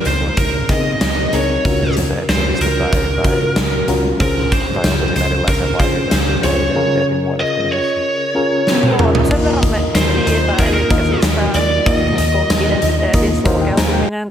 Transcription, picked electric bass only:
0, 0, Header, 1, 2, 480
1, 0, Start_track
1, 0, Tempo, 638298
1, 1240, Time_signature, 4, 2, 24, 8
1, 10596, End_track
2, 0, Start_track
2, 0, Title_t, "Picked electric bass"
2, 0, Program_c, 0, 34
2, 41, Note_on_c, 0, 37, 100
2, 214, Note_off_c, 0, 37, 0
2, 280, Note_on_c, 0, 37, 100
2, 453, Note_off_c, 0, 37, 0
2, 520, Note_on_c, 0, 49, 93
2, 693, Note_off_c, 0, 49, 0
2, 762, Note_on_c, 0, 37, 88
2, 934, Note_off_c, 0, 37, 0
2, 999, Note_on_c, 0, 37, 93
2, 1172, Note_off_c, 0, 37, 0
2, 1241, Note_on_c, 0, 37, 103
2, 1586, Note_off_c, 0, 37, 0
2, 1720, Note_on_c, 0, 37, 91
2, 1893, Note_off_c, 0, 37, 0
2, 1959, Note_on_c, 0, 37, 101
2, 2132, Note_off_c, 0, 37, 0
2, 2201, Note_on_c, 0, 37, 106
2, 2374, Note_off_c, 0, 37, 0
2, 2439, Note_on_c, 0, 49, 93
2, 2679, Note_on_c, 0, 37, 98
2, 2691, Note_off_c, 0, 49, 0
2, 2852, Note_off_c, 0, 37, 0
2, 2918, Note_on_c, 0, 37, 96
2, 3092, Note_off_c, 0, 37, 0
2, 3160, Note_on_c, 0, 37, 101
2, 3506, Note_off_c, 0, 37, 0
2, 3640, Note_on_c, 0, 37, 96
2, 3813, Note_off_c, 0, 37, 0
2, 3879, Note_on_c, 0, 37, 99
2, 4052, Note_off_c, 0, 37, 0
2, 4118, Note_on_c, 0, 37, 108
2, 4292, Note_off_c, 0, 37, 0
2, 4359, Note_on_c, 0, 49, 105
2, 4532, Note_off_c, 0, 49, 0
2, 4600, Note_on_c, 0, 37, 99
2, 4773, Note_off_c, 0, 37, 0
2, 4841, Note_on_c, 0, 37, 96
2, 5013, Note_off_c, 0, 37, 0
2, 7000, Note_on_c, 0, 39, 109
2, 7173, Note_off_c, 0, 39, 0
2, 7241, Note_on_c, 0, 39, 97
2, 7413, Note_off_c, 0, 39, 0
2, 7479, Note_on_c, 0, 39, 95
2, 7653, Note_off_c, 0, 39, 0
2, 7721, Note_on_c, 0, 39, 101
2, 7894, Note_off_c, 0, 39, 0
2, 7961, Note_on_c, 0, 39, 101
2, 8134, Note_off_c, 0, 39, 0
2, 8200, Note_on_c, 0, 39, 98
2, 8373, Note_off_c, 0, 39, 0
2, 8440, Note_on_c, 0, 39, 99
2, 8613, Note_off_c, 0, 39, 0
2, 8680, Note_on_c, 0, 39, 109
2, 8853, Note_off_c, 0, 39, 0
2, 8920, Note_on_c, 0, 39, 109
2, 9093, Note_off_c, 0, 39, 0
2, 9161, Note_on_c, 0, 39, 91
2, 9334, Note_off_c, 0, 39, 0
2, 9400, Note_on_c, 0, 39, 105
2, 9573, Note_off_c, 0, 39, 0
2, 9644, Note_on_c, 0, 39, 98
2, 9815, Note_off_c, 0, 39, 0
2, 9880, Note_on_c, 0, 39, 115
2, 10053, Note_off_c, 0, 39, 0
2, 10120, Note_on_c, 0, 39, 105
2, 10293, Note_off_c, 0, 39, 0
2, 10362, Note_on_c, 0, 39, 102
2, 10534, Note_off_c, 0, 39, 0
2, 10596, End_track
0, 0, End_of_file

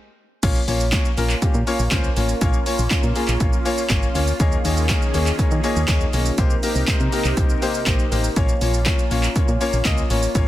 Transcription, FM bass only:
0, 0, Header, 1, 2, 480
1, 0, Start_track
1, 0, Tempo, 495868
1, 418, Time_signature, 4, 2, 24, 8
1, 10143, End_track
2, 0, Start_track
2, 0, Title_t, "FM bass"
2, 0, Program_c, 0, 39
2, 417, Note_on_c, 0, 34, 107
2, 587, Note_off_c, 0, 34, 0
2, 656, Note_on_c, 0, 34, 109
2, 911, Note_off_c, 0, 34, 0
2, 1137, Note_on_c, 0, 34, 88
2, 1307, Note_off_c, 0, 34, 0
2, 1377, Note_on_c, 0, 46, 49
2, 1425, Note_off_c, 0, 46, 0
2, 1496, Note_on_c, 0, 46, 108
2, 1582, Note_off_c, 0, 46, 0
2, 1737, Note_on_c, 0, 34, 89
2, 1822, Note_off_c, 0, 34, 0
2, 1854, Note_on_c, 0, 37, 87
2, 2025, Note_off_c, 0, 37, 0
2, 2098, Note_on_c, 0, 33, 93
2, 2268, Note_off_c, 0, 33, 0
2, 2338, Note_on_c, 0, 34, 110
2, 2508, Note_off_c, 0, 34, 0
2, 2699, Note_on_c, 0, 34, 95
2, 2783, Note_off_c, 0, 34, 0
2, 2818, Note_on_c, 0, 46, 50
2, 2866, Note_off_c, 0, 46, 0
2, 2939, Note_on_c, 0, 46, 101
2, 3024, Note_off_c, 0, 46, 0
2, 3181, Note_on_c, 0, 34, 88
2, 3265, Note_off_c, 0, 34, 0
2, 3297, Note_on_c, 0, 34, 94
2, 3467, Note_off_c, 0, 34, 0
2, 3775, Note_on_c, 0, 32, 92
2, 3946, Note_off_c, 0, 32, 0
2, 4018, Note_on_c, 0, 38, 84
2, 4188, Note_off_c, 0, 38, 0
2, 4259, Note_on_c, 0, 39, 112
2, 4428, Note_off_c, 0, 39, 0
2, 4499, Note_on_c, 0, 39, 106
2, 4753, Note_off_c, 0, 39, 0
2, 4978, Note_on_c, 0, 39, 93
2, 5148, Note_off_c, 0, 39, 0
2, 5216, Note_on_c, 0, 51, 48
2, 5265, Note_off_c, 0, 51, 0
2, 5340, Note_on_c, 0, 51, 107
2, 5424, Note_off_c, 0, 51, 0
2, 5580, Note_on_c, 0, 39, 95
2, 5664, Note_off_c, 0, 39, 0
2, 5695, Note_on_c, 0, 39, 99
2, 5866, Note_off_c, 0, 39, 0
2, 5939, Note_on_c, 0, 35, 96
2, 6108, Note_off_c, 0, 35, 0
2, 6177, Note_on_c, 0, 36, 116
2, 6347, Note_off_c, 0, 36, 0
2, 6537, Note_on_c, 0, 36, 92
2, 6622, Note_off_c, 0, 36, 0
2, 6776, Note_on_c, 0, 48, 91
2, 6862, Note_off_c, 0, 48, 0
2, 7019, Note_on_c, 0, 36, 89
2, 7103, Note_off_c, 0, 36, 0
2, 7136, Note_on_c, 0, 36, 106
2, 7307, Note_off_c, 0, 36, 0
2, 7616, Note_on_c, 0, 34, 89
2, 7786, Note_off_c, 0, 34, 0
2, 7859, Note_on_c, 0, 33, 92
2, 8028, Note_off_c, 0, 33, 0
2, 8098, Note_on_c, 0, 34, 106
2, 8267, Note_off_c, 0, 34, 0
2, 8340, Note_on_c, 0, 34, 109
2, 8594, Note_off_c, 0, 34, 0
2, 8819, Note_on_c, 0, 34, 88
2, 8988, Note_off_c, 0, 34, 0
2, 9058, Note_on_c, 0, 46, 47
2, 9106, Note_off_c, 0, 46, 0
2, 9182, Note_on_c, 0, 46, 102
2, 9265, Note_off_c, 0, 46, 0
2, 9421, Note_on_c, 0, 34, 92
2, 9505, Note_off_c, 0, 34, 0
2, 9538, Note_on_c, 0, 37, 92
2, 9707, Note_off_c, 0, 37, 0
2, 9780, Note_on_c, 0, 33, 92
2, 9949, Note_off_c, 0, 33, 0
2, 10020, Note_on_c, 0, 34, 115
2, 10143, Note_off_c, 0, 34, 0
2, 10143, End_track
0, 0, End_of_file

